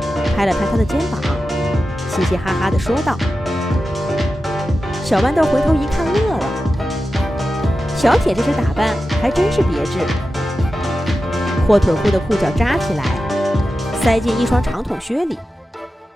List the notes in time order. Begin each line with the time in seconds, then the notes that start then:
Already playing: D2 D3 D4 F4 A#4 C5
0.02 closed hi-hat, open hi-hat, cabasa
0.16 D2 D3 D4 F4 A#4 F5, closed hi-hat, cabasa
0.26 kick, snare, clap, closed hi-hat, cabasa
0.41 closed hi-hat
0.51 D2 D3 D4 F4 A#4 C5, snare, closed hi-hat, open hi-hat, cabasa
0.65 snare, cabasa
0.75 kick, open hi-hat, cabasa
0.90 D2 D3 D4 F4 A#4 F5
1.00 snare, closed hi-hat, open hi-hat, cabasa
1.15 cabasa
1.24 D2 D3 D4 F4 A#4 D5, kick, snare, clap, closed hi-hat, cabasa
1.39 closed hi-hat
1.49 D2 D4 F4 A#4 F5, closed hi-hat, open hi-hat, cabasa
1.63 snare, cabasa
1.74 F1 F3 C4 F4 A4 C5, kick, closed hi-hat, cabasa
1.88 snare
1.98 closed hi-hat, open hi-hat, cabasa
2.12 F1 F3 C4 F4 A4 D#5, snare, cabasa
2.23 kick, snare, clap, closed hi-hat, cabasa
2.48 F1 F3 C4 F4 A4 C5, closed hi-hat, open hi-hat, cabasa
2.62 cabasa
2.72 kick, closed hi-hat, cabasa
2.86 F1 F3 C4 F4 A4 D#5
2.97 closed hi-hat, open hi-hat, cabasa
3.11 cabasa
3.21 F1 F3 C4 F4 A4 D5, kick, snare, clap, closed hi-hat, cabasa
3.46 F2 C4 F4 A4 D#5, closed hi-hat, open hi-hat, cabasa
3.61 cabasa
3.70 G1 G3 D4 F4 G4 A#4, kick, closed hi-hat, cabasa
3.85 snare
3.95 closed hi-hat, open hi-hat, cabasa
4.09 G1 G3 D4 F4 G4 D5, closed hi-hat, cabasa
4.19 kick, snare, clap, closed hi-hat, cabasa
4.34 closed hi-hat
4.44 G1 G3 D4 F4 G4 A4, snare, closed hi-hat, open hi-hat, cabasa
4.58 snare, cabasa
4.69 kick, open hi-hat, cabasa
4.83 G1 G3 D4 F4 G4 D5
4.93 snare, closed hi-hat, open hi-hat, cabasa
5.08 cabasa
5.18 G2 G3 D4 F4 G4 C5, kick, snare, clap, closed hi-hat, cabasa
5.32 closed hi-hat
5.42 G1 D4 F4 G4 D5, closed hi-hat, open hi-hat, cabasa
5.57 snare, cabasa
5.67 C2 C3 D#4 G4 A#4 C5, kick, closed hi-hat, cabasa
5.81 snare
5.91 closed hi-hat, open hi-hat, cabasa
6.06 C2 C3 D#4 G4 A#4 D#5, snare, cabasa
6.16 kick, snare, clap, closed hi-hat, cabasa
6.41 C2 C3 D#4 G4 A#4 C5, closed hi-hat, open hi-hat, cabasa
6.56 cabasa
6.65 kick, closed hi-hat, cabasa
6.80 C2 C3 D#4 G4 A#4 D#5
6.90 closed hi-hat, open hi-hat, cabasa
7.05 cabasa
7.14 C2 C3 D#4 G4 A#4 D5, kick, snare, clap, closed hi-hat, cabasa
7.39 C2 D#4 G4 A#4 D#5, closed hi-hat, open hi-hat, cabasa
7.54 cabasa
7.63 D2 D3 D4 F4 A#4 C5, kick, closed hi-hat, cabasa
7.78 snare
7.88 closed hi-hat, open hi-hat, cabasa
8.03 D2 D3 D4 F4 A#4 F5, closed hi-hat, cabasa
8.13 kick, snare, clap, closed hi-hat, cabasa
8.27 closed hi-hat
8.38 D2 D3 D4 F4 A#4 C5, snare, closed hi-hat, open hi-hat, cabasa
8.52 snare, cabasa
8.62 kick, open hi-hat, cabasa
8.76 D2 D3 D4 F4 A#4 F5
8.86 snare, closed hi-hat, open hi-hat, cabasa
9.02 cabasa
9.11 D2 D3 D4 F4 A#4 D5, kick, snare, clap, closed hi-hat, cabasa
9.26 closed hi-hat
9.36 D2 D4 F4 A#4 F5, closed hi-hat, open hi-hat, cabasa
9.50 snare, cabasa
9.61 F1 F3 C4 F4 A4 C5, kick, closed hi-hat, cabasa
9.74 snare, clap
9.85 closed hi-hat, open hi-hat, cabasa
9.99 F1 F3 C4 F4 A4 D#5, snare, cabasa
10.10 kick, snare, clap, closed hi-hat, cabasa
10.34 F1 F3 C4 F4 A4 C5, closed hi-hat, open hi-hat, cabasa
10.49 cabasa
10.59 kick, closed hi-hat, cabasa
10.73 F1 F3 C4 F4 A4 D#5
10.83 F1 F3 C4 F4 A4 D5, closed hi-hat, open hi-hat, cabasa
10.98 cabasa
11.08 kick, snare, clap, closed hi-hat, cabasa
11.22 F2 F3 C4 F4 A4 C5, closed hi-hat
11.32 F2 C4 F4 A4 C5, closed hi-hat, open hi-hat, cabasa
11.46 snare, closed hi-hat, cabasa
11.57 G1 G3 D4 F4 G4 A#4, kick, closed hi-hat, cabasa
11.72 snare
11.82 closed hi-hat, open hi-hat, cabasa
11.96 G1 G3 D4 F4 G4 D5, closed hi-hat, cabasa
12.06 kick, snare, clap, closed hi-hat, cabasa
12.20 closed hi-hat
12.31 G1 G3 D4 F4 G4 A4, snare, closed hi-hat, open hi-hat, cabasa
12.44 snare, cabasa
12.56 kick, open hi-hat, cabasa
12.70 G1 G3 D4 F4 G4 D5
12.80 snare, closed hi-hat, open hi-hat, cabasa
12.95 cabasa
13.05 G1 G3 D4 F4 G4 C5, kick, snare, clap, closed hi-hat, cabasa
13.19 closed hi-hat
13.29 G2 D4 F4 G4 D5, closed hi-hat, open hi-hat, cabasa
13.44 snare, cabasa
13.54 C2 C3 D#4 G4 A#4 C5, kick, closed hi-hat, cabasa
13.69 snare
13.79 closed hi-hat, open hi-hat, cabasa
13.93 C2 C3 D#4 G4 A#4 D#5, snare, cabasa
14.02 kick, snare, clap, closed hi-hat, cabasa
14.27 C2 C3 D#4 G4 A#4 C5, closed hi-hat, open hi-hat, cabasa
14.43 cabasa
14.52 kick, closed hi-hat, cabasa
14.66 C2 C3 D#4 G4 A#4 D#5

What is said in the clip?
拍了拍他的肩膀，嘻嘻哈哈的说道：“小豌豆回头一看，乐了。小铁这身打扮还真是别致，阔腿裤的裤脚扎起来，塞进一双长筒靴里，